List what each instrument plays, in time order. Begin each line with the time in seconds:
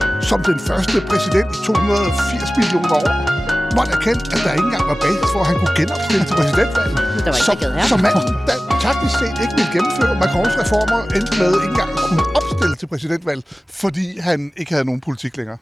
Already playing: 808-style bass G#1
0.00 analog synth pad C3 G#3 F#4, grand piano G#3 D#4 F#4 C5, felt piano F#6, closed hi-hat
0.12 808-style bass G#2
0.23 808-style bass G#1, closed hi-hat
0.44 felt piano F6, closed hi-hat
0.66 808-style bass G#1, closed hi-hat
0.88 snare, closed hi-hat
1.10 808-style bass G#2, violin section D#5, felt piano D#6, closed hi-hat
1.15 closed hi-hat
1.21 closed hi-hat
1.26 closed hi-hat
1.32 808-style bass C2, closed hi-hat
1.53 open hi-hat
1.73 808-style bass C#2, grand piano C#3 C#4 F4, analog synth pad C#3 G#3 F4, violin section F5, felt piano C#6, closed hi-hat
1.77 grand piano C4
1.97 closed hi-hat
2.08 808-style bass C#2
2.18 felt piano F6, closed hi-hat
2.40 violin section G#5, closed hi-hat
2.48 closed hi-hat
2.55 closed hi-hat
2.62 snare, closed hi-hat
2.84 violin section F#5, felt piano D#6, closed hi-hat
2.89 closed hi-hat
2.95 closed hi-hat
3.00 closed hi-hat
3.04 808-style bass C#2, grand piano C#3 C#4 F4 C5, violin section G#5, felt piano F6, closed hi-hat
3.27 808-style bass C#3, violin section F5, felt piano F6, closed hi-hat
3.38 808-style bass C#1
3.47 grand piano D#3 D#4 F#4, analog synth pad D#3 C#4 F#4, felt piano F#6, closed hi-hat
3.51 grand piano C#5
3.71 808-style bass A#1, closed hi-hat
3.78 closed hi-hat
3.85 closed hi-hat
3.92 808-style bass F#1, felt piano F6, closed hi-hat
4.03 808-style bass A#1
4.14 808-style bass D#1, closed hi-hat
4.19 closed hi-hat
4.25 closed hi-hat
4.30 closed hi-hat
4.36 violin section D#5, snare
4.58 violin section C#5, felt piano D#6, closed hi-hat
4.79 808-style bass D#1, felt piano C#6, closed hi-hat
5.01 felt piano D#6, open hi-hat
5.21 808-style bass A#1, analog synth pad C#3 A#3 G#4, grand piano A#3 F4 G#4, violin section C#5, felt piano C#6, closed hi-hat
5.25 grand piano C#5
5.45 closed hi-hat
5.56 808-style bass F2
5.66 felt piano F6, closed hi-hat
5.88 violin section F5, closed hi-hat
5.95 closed hi-hat
6.03 closed hi-hat
6.10 snare, closed hi-hat
6.31 808-style bass C#2, violin section D#5, felt piano D#6, closed hi-hat
6.37 closed hi-hat
6.42 808-style bass F2, closed hi-hat
6.48 closed hi-hat
6.52 808-style bass A#1, grand piano A#3 F4 G#4 C#5, violin section F5, felt piano F6, closed hi-hat
6.75 808-style bass F2, violin section C#5, felt piano F6, closed hi-hat
6.86 808-style bass G#1
6.95 analog synth pad C3 G#3 F#4, grand piano G#3 D#4 F#4, felt piano F#6, closed hi-hat
6.99 grand piano C5
7.08 808-style bass G#2
7.19 808-style bass G#1, closed hi-hat
7.40 felt piano F6, closed hi-hat
7.62 808-style bass G#1, closed hi-hat
7.84 snare, closed hi-hat
8.05 808-style bass G#2, violin section D#5, felt piano D#6, closed hi-hat
8.11 closed hi-hat
8.16 closed hi-hat
8.22 closed hi-hat
8.27 808-style bass C2, closed hi-hat
8.49 open hi-hat
8.69 808-style bass C#2, grand piano C#3 C#4 F4, analog synth pad C#3 G#3 F4, violin section F5, felt piano C#6, closed hi-hat
8.73 grand piano C4
8.93 closed hi-hat
9.03 808-style bass C#2
9.14 felt piano F6, closed hi-hat
9.36 violin section G#5, closed hi-hat
9.43 closed hi-hat
9.50 closed hi-hat
9.58 snare, closed hi-hat
9.79 violin section F#5, felt piano D#6, closed hi-hat
9.85 closed hi-hat
9.90 closed hi-hat
9.96 closed hi-hat
10.00 808-style bass C#2, grand piano C#3 C#4 F4 C5, violin section G#5, felt piano F6, closed hi-hat
10.23 808-style bass C#3, violin section F5, felt piano F6, closed hi-hat
10.34 808-style bass C#1
10.43 grand piano D#3 D#4 F#4, analog synth pad D#3 C#4 F#4, felt piano F#6, closed hi-hat
10.47 grand piano C#5
10.66 808-style bass A#1, closed hi-hat
10.74 closed hi-hat
10.81 closed hi-hat
10.88 808-style bass F#1, felt piano F6, closed hi-hat
10.99 808-style bass A#1
11.10 808-style bass D#1, closed hi-hat
11.15 closed hi-hat
11.21 closed hi-hat
11.26 closed hi-hat
11.32 violin section D#5, snare, closed hi-hat
11.53 violin section C#5, felt piano D#6, closed hi-hat
11.75 808-style bass D#1, felt piano C#6, closed hi-hat
11.97 felt piano D#6, open hi-hat
12.16 808-style bass A#1, analog synth pad C#3 A#3 G#4, grand piano A#3 F4 G#4, felt piano C#6, closed hi-hat
12.21 grand piano C#5
12.41 closed hi-hat
12.51 808-style bass F2
12.62 felt piano F6, closed hi-hat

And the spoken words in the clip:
som den første præsident i 280 millioner år, måtte erkende, at der ikke engang var basis for, at han kunne genopstille til præsidentvalget. Der var ingen, så, der ham. så manden, der taktisk set ikke ville gennemføre Macrons reformer, endte med ikke engang at kunne opstille til præsidentvalget, fordi han ikke havde nogen politik længere.